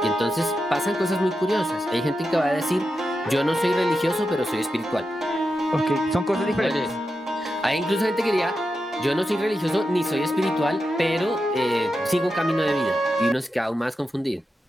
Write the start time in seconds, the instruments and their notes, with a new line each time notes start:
Already playing: horsehead fiddle G#4
0.02 pipa G#3 D#4
0.38 pipa G#3 D#4, horsehead fiddle G#4
0.56 pipa G#3 D#4, horsehead fiddle F4
0.75 pipa G#3 D#4
0.94 pipa G#3 D#4
1.12 pipa G#3 D#4
1.31 pipa G#3 D#4
1.49 pipa G#3 D#4, horsehead fiddle D#4
1.69 pipa G#3 D#4
1.87 pipa G#3 D#4, horsehead fiddle F4
2.24 pipa F3 C4, horsehead fiddle C#4
2.61 pipa F3 C4, horsehead fiddle D#4
2.80 pipa F3 C4
2.98 pipa F3 C4, horsehead fiddle F4
3.28 horsehead fiddle C#5
3.36 pipa F3 C4, horsehead fiddle A#4
3.54 pipa F3 C4
3.72 pipa F3 C4
3.91 pipa F3 C4
4.10 pipa F3 C4, horsehead fiddle G#4
4.28 pipa F3 C4
4.46 pipa F3 C4, horsehead fiddle D#4
4.65 pipa F3 C4
4.83 pipa F3 C4, horsehead fiddle F4
5.21 pipa G#3 D#4, horsehead fiddle D#4
5.59 pipa G#3 D#4
5.77 pipa G#3 D#4
5.96 pipa G#3 D#4
6.33 pipa G#3 D#4, horsehead fiddle A#3
6.52 pipa G#3 D#4
6.70 pipa G#3 D#4
6.89 pipa G#3 D#4
7.08 pipa G#3 D#4
7.26 pipa G#3 D#4
7.45 pipa G#3 D#4
7.64 pipa G#3 D#4
7.82 pipa G#3 D#4, horsehead fiddle A#4
8.19 pipa A#3 F4, horsehead fiddle G#4
8.38 pipa A#3 F4
8.56 pipa A#3 F4, horsehead fiddle F4
8.74 pipa A#3 F4
8.92 pipa A#3 F4, horsehead fiddle D#4
9.30 pipa A#3 F4, horsehead fiddle C#4
9.52 horsehead fiddle D#4
9.68 pipa D#3 A#3
10.05 pipa D#3 A#3
10.42 pipa D#3 A#3
10.80 pipa D#3 A#3, horsehead fiddle F4
10.98 pipa D#3 A#3
11.17 pipa C#3 G#3, horsehead fiddle G#4
11.37 pipa C#3 G#3
11.56 pipa C#3 G#3, horsehead fiddle A#4
11.74 pipa C#3 G#3
11.93 pipa C#3 G#3, horsehead fiddle C#5
12.30 pipa C#3 G#3, horsehead fiddle D#5
12.50 horsehead fiddle C#5
12.68 pipa G#3 D#4
13.05 pipa G#3 D#4